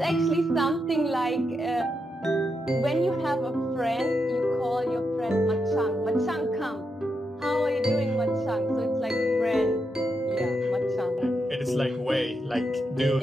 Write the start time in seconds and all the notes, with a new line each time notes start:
Already playing: B2 D#3 D#4
0.08 E3 E4
0.50 B3
0.94 D4
1.37 B3
1.80 G5
2.23 E3 G4 E5
2.67 C3 C5
3.09 E4
3.54 C4
3.99 E4 B4
4.42 G4
4.86 E4
5.29 G2 A4
5.71 D4
6.15 B3
6.57 D4
7.01 G4
7.42 D4 B4
7.84 A2 C5
8.27 E4
8.69 C4
9.10 E4 B4
9.52 C4 A4
9.95 E4 C5
10.31 C5
10.37 B2 B4
10.81 G4
11.22 B3
11.67 B2
12.09 D#4
12.54 B3 B4
12.97 C3 C5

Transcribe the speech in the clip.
actually something like uh, when you have a friend, you call your friend Machang. Machang, come. How are you doing, Machang? So it's like friend. Yeah, Machang. It is like way, like dude,